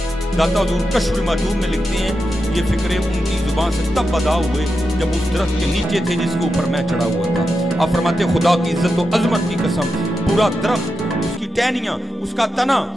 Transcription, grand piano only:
0.00 2.05 G#3 medium
0.00 2.05 B3 medium
0.00 2.06 E4 medium
0.00 2.06 G#4 medium
2.07 3.92 A2 medium
2.07 3.93 A3 medium
2.07 3.93 C#4 medium
2.07 3.93 E4 medium
2.07 3.94 A4 medium
3.95 5.80 B2 medium
3.95 5.80 F#3 medium
3.95 5.81 B3 medium
3.95 5.81 D#4 medium
3.95 5.81 F#4 medium
5.83 5.93 E3 medium
5.83 5.93 G#3 medium
5.83 5.93 B3 medium
5.83 5.93 E4 loud
6.18 6.51 E3 loud
6.18 6.51 G#3 medium
6.18 6.51 B3 medium
6.18 6.51 E4 loud
6.53 6.63 E3 medium
6.53 6.63 G#3 medium
6.53 6.63 B3 medium
6.53 6.63 C#4 medium
6.88 6.98 E3 medium
6.88 6.98 G#3 medium
6.88 6.98 B3 medium
6.88 6.99 E4 loud
7.23 7.33 E3 medium
7.23 7.33 G#3 medium
7.23 7.34 B3 medium
7.23 7.34 G#4 medium
7.35 7.45 E3 medium
7.35 7.45 G#3 medium
7.35 7.45 B3 medium
7.35 7.45 E4 medium
7.70 7.80 E3 medium
7.70 7.80 G#3 medium
7.70 7.80 B3 medium
7.70 7.81 E4 loud
8.05 8.38 E3 loud
8.05 8.38 G#3 medium
8.05 8.38 B3 medium
8.05 8.39 E4 loud
8.41 8.50 E3 medium
8.41 8.51 G#3 medium
8.41 8.51 B3 medium
8.41 8.51 C#4 medium
8.76 8.86 E3 medium
8.76 8.86 G#3 medium
8.76 8.86 B3 medium
8.76 8.86 E4 loud
9.11 9.21 E3 medium
9.11 9.21 G#3 medium
9.11 9.21 B3 medium
9.11 9.21 G#4 medium
9.23 9.32 E3 medium
9.23 9.33 G#3 medium
9.23 9.33 B3 medium
9.23 9.33 E4 medium
9.58 9.68 A2 medium
9.58 9.68 E3 medium
9.58 9.68 A3 medium
9.58 9.68 C#4 medium
9.58 9.68 E4 loud
9.93 10.26 A2 loud
9.93 10.26 E3 medium
9.93 10.26 A3 medium
9.93 10.26 C#4 medium
9.93 10.26 E4 loud
10.28 10.38 A2 medium
10.28 10.38 E3 medium
10.28 10.38 A3 medium
10.28 10.38 C#4 medium
10.28 10.38 E4 medium
10.63 10.73 A2 medium
10.63 10.73 E3 medium
10.63 10.73 A3 medium
10.63 10.73 C#4 medium
10.63 10.74 E4 loud
10.98 11.08 A2 medium
10.98 11.08 E3 medium
10.98 11.09 A3 medium
10.98 11.09 C#4 medium
10.98 11.09 A4 medium
11.10 11.20 A2 medium
11.10 11.20 E3 medium
11.10 11.20 A3 medium
11.10 11.20 C#4 medium
11.10 11.21 E4 medium

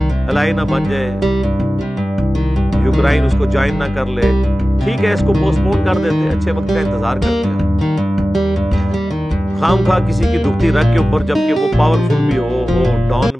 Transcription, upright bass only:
0.00 0.25 C2 medium
0.31 0.68 C2 medium
0.68 1.18 G1 medium
1.22 1.54 C2 medium
1.60 1.77 C2 medium
2.18 2.68 C2 medium
2.72 3.25 C2 medium
3.31 3.68 C2 medium
3.68 4.18 G1 medium
4.22 4.54 C2 medium
4.59 4.77 C2 medium
5.18 5.68 C2 loud
5.72 6.25 D#2 medium
6.30 6.68 D#2 medium
6.68 7.18 A#1 medium
7.22 7.54 D#2 medium
7.59 7.77 D#2 medium
8.18 8.68 D#2 medium
8.71 9.25 D#2 medium
9.30 9.69 D#2 medium
9.68 10.18 A#1 medium
10.22 10.54 D#2 medium
10.59 11.12 A#1 medium
11.18 11.32 D#2 medium
11.72 12.25 A#1 loud
12.31 12.70 A#1 medium
12.69 13.18 F1 medium
13.23 13.30 A#1 medium

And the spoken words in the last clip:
الائی نہ بن جائے، یوکرائن اس کو جوائن نہ کر لے۔ ٹھیک ہے، اس کو پوسٹ پون کر دیتے، اچھے وقت کا انتظار کرتے آپ۔ خام خواہ کسی کی دکھتی رکھ کے اوپر جبکہ وہ پاورفل بھی ہو، وہ ڈان